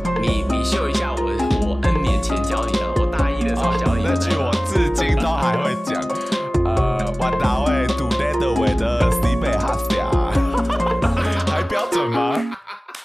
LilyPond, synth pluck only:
\new Staff \with { instrumentName = "Synth pluck" } { \time 4/4 \key bes \dorian \tempo 4 = 134 <c f aes f'>8 aes8 c'4. f'8 c'8 aes8 | f8 bes8 des'4. f'8 des'8 bes8 | f8 bes8 des'4. f'8 des'8 bes8 | f8 aes8 c'4. f'8 c8 aes8 |
f8 aes8 c'4. f'8 c'8 aes8 | f8 bes8 des'4. f'8 des'8 bes8 | f8 bes8 des'4. f'8 des'8 bes8 | }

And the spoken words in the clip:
你你秀一下我我 N 年前教你的，我大一的时候教你的那、哦、那句，我至今都还会讲。呃，我大卫 Today 的韦的西北哈峡，还标准吗？